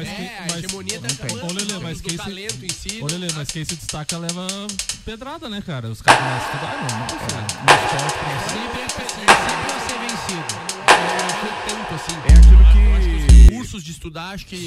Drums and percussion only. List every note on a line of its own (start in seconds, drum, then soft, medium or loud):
0.49 closed hi-hat medium
0.69 closed hi-hat medium
0.89 closed hi-hat medium
1.09 closed hi-hat medium
1.29 closed hi-hat medium
1.49 closed hi-hat soft
1.59 closed hi-hat medium
1.69 closed hi-hat medium
2.09 closed hi-hat medium
2.49 closed hi-hat medium
2.69 closed hi-hat medium
2.89 closed hi-hat medium
3.09 closed hi-hat medium
3.29 closed hi-hat medium
3.49 closed hi-hat medium
3.69 closed hi-hat medium
3.89 closed hi-hat medium
4.09 closed hi-hat medium
4.29 closed hi-hat medium
4.49 closed hi-hat medium
4.69 closed hi-hat soft
4.79 closed hi-hat medium
4.89 closed hi-hat medium
6.09 clap loud
6.89 closed hi-hat medium
7.09 closed hi-hat medium
7.29 closed hi-hat medium
7.49 closed hi-hat medium
7.69 clap loud
7.69 closed hi-hat medium
7.89 closed hi-hat soft
7.99 closed hi-hat medium
8.09 closed hi-hat medium
8.49 closed hi-hat medium
8.89 closed hi-hat medium
9.09 closed hi-hat medium
9.29 clap loud
9.29 closed hi-hat medium
9.49 closed hi-hat medium
9.69 closed hi-hat medium
9.89 closed hi-hat medium
10.09 closed hi-hat medium
10.29 closed hi-hat medium
10.49 closed hi-hat medium
10.69 closed hi-hat medium
10.89 clap loud
10.89 closed hi-hat medium
11.09 closed hi-hat soft
11.19 closed hi-hat medium
11.29 closed hi-hat medium
11.69 closed hi-hat medium
12.09 closed hi-hat medium
12.29 kick medium
12.29 closed hi-hat medium
12.36 closed hi-hat medium
12.43 closed hi-hat medium
13.29 kick loud
13.29 closed hi-hat medium
13.29 crash loud